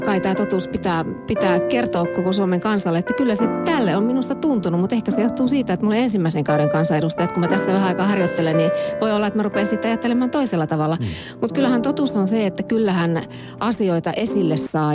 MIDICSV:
0, 0, Header, 1, 3, 480
1, 0, Start_track
1, 0, Key_signature, 0, "major"
1, 0, Tempo, 1018676
1, 1607, Time_signature, 4, 2, 24, 8
1, 6910, End_track
2, 0, Start_track
2, 0, Title_t, "Grand piano"
2, 0, Program_c, 0, 0
2, 0, Control_c, 0, 64, 127
2, 0, Note_on_c, 0, 55, 39
2, 0, Note_on_c, 0, 60, 38
2, 0, Note_on_c, 0, 65, 44
2, 0, Note_on_c, 0, 71, 66
2, 0, Note_on_c, 0, 76, 47
2, 7, Note_on_c, 0, 72, 69
2, 155, Note_off_c, 0, 72, 0
2, 166, Note_on_c, 0, 72, 65
2, 640, Note_on_c, 0, 74, 67
2, 647, Note_off_c, 0, 65, 0
2, 654, Note_on_c, 0, 65, 52
2, 662, Note_off_c, 0, 72, 0
2, 963, Note_on_c, 0, 72, 64
2, 977, Note_off_c, 0, 74, 0
2, 1445, Note_off_c, 0, 71, 0
2, 1445, Note_on_c, 0, 71, 62
2, 1461, Note_off_c, 0, 72, 0
2, 1591, Note_off_c, 0, 65, 0
2, 1597, Note_on_c, 0, 69, 59
2, 1605, Note_on_c, 0, 53, 45
2, 1606, Note_off_c, 0, 55, 0
2, 1607, Note_on_c, 0, 57, 40
2, 1609, Note_off_c, 0, 71, 0
2, 1613, Note_off_c, 0, 60, 0
2, 1613, Note_on_c, 0, 62, 48
2, 1613, Note_on_c, 0, 65, 43
2, 1614, Control_c, 0, 64, 0
2, 1614, Note_on_c, 0, 59, 41
2, 1615, Note_off_c, 0, 76, 0
2, 1700, Control_c, 0, 64, 127
2, 2384, Note_off_c, 0, 69, 0
2, 2394, Note_off_c, 0, 59, 0
2, 2398, Note_off_c, 0, 62, 0
2, 2401, Note_on_c, 0, 59, 37
2, 2405, Note_on_c, 0, 62, 35
2, 2415, Note_on_c, 0, 76, 40
2, 2548, Note_off_c, 0, 65, 0
2, 3054, Note_on_c, 0, 74, 75
2, 3352, Note_off_c, 0, 74, 0
2, 3382, Note_on_c, 0, 69, 69
2, 3500, Note_off_c, 0, 69, 0
2, 3508, Note_on_c, 0, 70, 58
2, 3520, Note_off_c, 0, 53, 0
2, 3520, Note_off_c, 0, 59, 0
2, 3521, Note_off_c, 0, 57, 0
2, 3522, Note_off_c, 0, 62, 0
2, 3525, Note_on_c, 0, 55, 37
2, 3526, Note_off_c, 0, 70, 0
2, 3526, Note_on_c, 0, 52, 43
2, 3527, Note_off_c, 0, 76, 0
2, 3528, Control_c, 0, 64, 0
2, 3529, Note_on_c, 0, 47, 37
2, 3530, Note_on_c, 0, 62, 43
2, 3538, Note_on_c, 0, 64, 53
2, 3540, Note_on_c, 0, 71, 73
2, 3596, Control_c, 0, 64, 127
2, 3797, Note_off_c, 0, 71, 0
2, 3804, Note_on_c, 0, 71, 56
2, 3846, Note_off_c, 0, 71, 0
2, 3861, Note_on_c, 0, 72, 76
2, 4014, Note_off_c, 0, 72, 0
2, 4021, Note_on_c, 0, 74, 77
2, 4470, Note_off_c, 0, 64, 0
2, 4494, Note_on_c, 0, 72, 66
2, 4498, Note_on_c, 0, 64, 49
2, 4504, Note_off_c, 0, 74, 0
2, 5413, Note_off_c, 0, 52, 0
2, 5420, Note_on_c, 0, 52, 44
2, 5433, Note_off_c, 0, 55, 0
2, 5440, Note_on_c, 0, 55, 39
2, 5443, Note_off_c, 0, 47, 0
2, 5444, Note_off_c, 0, 62, 0
2, 5474, Note_on_c, 0, 62, 49
2, 6716, Note_off_c, 0, 55, 0
2, 6723, Note_on_c, 0, 55, 35
2, 6731, Note_on_c, 0, 57, 33
2, 6737, Note_on_c, 0, 60, 41
2, 6874, Note_off_c, 0, 72, 0
2, 6875, Note_off_c, 0, 64, 0
2, 6910, Note_off_c, 0, 52, 0
2, 6910, Note_off_c, 0, 55, 0
2, 6910, Note_off_c, 0, 57, 0
2, 6910, Note_off_c, 0, 60, 0
2, 6910, Note_off_c, 0, 62, 0
2, 6910, End_track
3, 0, Start_track
3, 0, Title_t, "Upright bass"
3, 0, Program_c, 1, 32
3, 0, Note_on_c, 1, 38, 67
3, 310, Note_off_c, 1, 38, 0
3, 330, Note_on_c, 1, 40, 52
3, 478, Note_off_c, 1, 40, 0
3, 489, Note_on_c, 1, 37, 57
3, 637, Note_off_c, 1, 37, 0
3, 646, Note_on_c, 1, 33, 68
3, 1108, Note_off_c, 1, 33, 0
3, 1128, Note_on_c, 1, 30, 58
3, 1588, Note_off_c, 1, 30, 0
3, 1602, Note_on_c, 1, 31, 69
3, 2224, Note_off_c, 1, 31, 0
3, 2241, Note_on_c, 1, 35, 54
3, 2391, Note_off_c, 1, 35, 0
3, 2401, Note_on_c, 1, 30, 62
3, 2551, Note_off_c, 1, 30, 0
3, 2563, Note_on_c, 1, 38, 69
3, 3346, Note_off_c, 1, 38, 0
3, 3366, Note_on_c, 1, 37, 55
3, 3511, Note_off_c, 1, 37, 0
3, 3523, Note_on_c, 1, 36, 72
3, 4143, Note_off_c, 1, 36, 0
3, 4161, Note_on_c, 1, 38, 54
3, 4310, Note_off_c, 1, 38, 0
3, 4327, Note_on_c, 1, 35, 56
3, 4473, Note_off_c, 1, 35, 0
3, 4484, Note_on_c, 1, 31, 70
3, 5102, Note_off_c, 1, 31, 0
3, 5122, Note_on_c, 1, 36, 51
3, 5270, Note_off_c, 1, 36, 0
3, 5281, Note_on_c, 1, 35, 53
3, 5429, Note_off_c, 1, 35, 0
3, 5439, Note_on_c, 1, 36, 72
3, 6226, Note_off_c, 1, 36, 0
3, 6243, Note_on_c, 1, 35, 61
3, 6390, Note_off_c, 1, 35, 0
3, 6400, Note_on_c, 1, 31, 67
3, 6910, Note_off_c, 1, 31, 0
3, 6910, End_track
0, 0, End_of_file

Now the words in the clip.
kai tämä totuus pitää, pitää kertoa koko Suomen kansalle, että kyllä se tälle on minusta tuntunut, mutta ehkä se johtuu siitä, että mulla ensimmäisen kauden kansanedustajat, kun mä tässä vähän aikaa harjoittelen, niin voi olla, että mä rupean sitten ajattelemaan toisella tavalla. Mm. Mutta kyllähän totuus on se, että kyllähän asioita esille saa